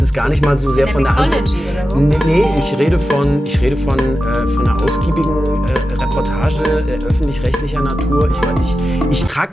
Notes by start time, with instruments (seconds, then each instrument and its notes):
0.00 sub bass G1, ambient pad G3 A#3 D4 A#4
0.13 closed hi-hat
0.35 kick, closed hi-hat
0.43 cross-stick
0.66 synth bell D6
0.79 sub bass F1, closed hi-hat
0.88 sub bass A#1
1.03 synth bell D6
1.10 sub bass G1, kick
1.19 tine electric piano G3 D4
1.24 tine electric piano A#4, closed hi-hat
1.32 cross-stick
1.46 kick, closed hi-hat
1.68 closed hi-hat
1.77 sub bass G1
1.90 closed hi-hat
2.11 tine electric piano G3 D4, kick, closed hi-hat
2.15 tine electric piano A#4
2.21 synth bell A#5, cross-stick
2.34 synth bell A#5
2.44 synth bell G5
2.53 tine electric piano G3
2.57 sub bass F1, tine electric piano D4, synth bell G5, closed hi-hat
2.61 tine electric piano A#4
2.88 sub bass G1, kick
3.01 closed hi-hat
3.10 cross-stick
3.23 sub bass A#1, closed hi-hat
3.46 closed hi-hat
3.54 sub bass G1, kick
3.68 closed hi-hat
3.90 kick, closed hi-hat
3.99 cross-stick
4.21 synth bell D6
4.34 sub bass F1, closed hi-hat
4.43 sub bass A#1
4.57 synth bell D6
4.66 sub bass G1, kick
4.75 tine electric piano G3 D4
4.79 tine electric piano A#4, closed hi-hat
4.88 synth bell C6, cross-stick
5.01 kick, closed hi-hat
5.12 synth bell C6
5.23 closed hi-hat
5.32 sub bass G1
5.46 closed hi-hat
5.68 kick, closed hi-hat
5.76 cross-stick
5.90 closed hi-hat
5.99 synth bell A#5
6.11 sub bass F1, tine electric piano G3 D4, synth bell A#5, closed hi-hat
6.15 tine electric piano A#4
6.43 sub bass A#1, kick
6.55 tine electric piano G3 D4 A#4, closed hi-hat
6.65 sub bass A#1, cross-stick
6.78 closed hi-hat
6.88 sub bass D1
7.01 closed hi-hat
7.10 sub bass F1, ambient pad F3 A3 C4 A4, kick
7.23 closed hi-hat
7.45 kick, closed hi-hat
7.54 cross-stick
7.76 synth bell D6
7.90 sub bass D#1, closed hi-hat
7.99 sub bass A1, cross-stick
8.12 synth bell D6
8.21 sub bass F1, kick
8.30 tine electric piano F3 C4
8.34 tine electric piano A4, closed hi-hat
8.43 cross-stick
8.56 kick, cross-stick, closed hi-hat
8.79 closed hi-hat
8.88 sub bass F1
9.01 cross-stick, closed hi-hat
9.21 tine electric piano F3 C4, kick, closed hi-hat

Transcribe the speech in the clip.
ist gar nicht mal so sehr der von der. Mixology, oder wo? Nee, nee, ich rede von, ich rede von, äh, von einer ausgiebigen äh, Reportage äh, öffentlich-rechtlicher Natur. Ich, ich, ich trage